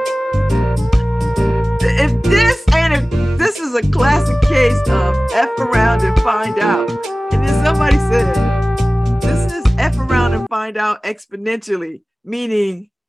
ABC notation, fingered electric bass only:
X:1
M:4/4
L:1/16
Q:"Swing 16ths" 1/4=69
K:Gm
V:1 name="Fingered electric bass" clef=bass
z G,,, B,,,2 B,,,2 A,,,2 B,,,2 A,,, z B,,,2 F,,, z | z G,,, A,,,2 G,,,2 C,,2 z2 B,,,2 z4 | z G,,, B,,,2 B,,,2 A,,,2 B,,,2 A,,, z B,,,2 F,,, z |]